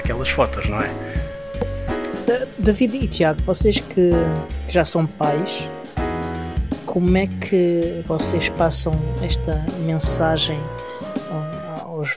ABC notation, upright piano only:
X:1
M:4/4
L:1/8
Q:"Swing 16ths" 1/4=81
K:B
V:1 name="Upright piano"
z2 [B,DEFG] z2 [B,DEFG] z2 | z3 [A,CDFG] z2 [A,CDFG] z | [B,DEFG] z4 z [A,CDEG] z | z3 [A,,CDFG]3 z2 |]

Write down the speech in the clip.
àquelas fotos, não é? David e Tiago, vocês que, que já são pais, como é que vocês passam esta mensagem aos